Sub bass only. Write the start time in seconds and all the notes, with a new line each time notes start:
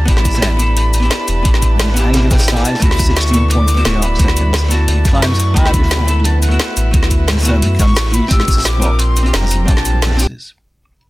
0.08 A1
1.28 E1
1.45 A1
2.31 A1
2.82 D2
3.85 D1
4.19 D2
4.88 D2
5.05 F#2
5.57 D2
6.77 A1
6.94 D2
7.62 F#2
7.79 A1
8.31 A#1
9.34 F1
9.68 A#1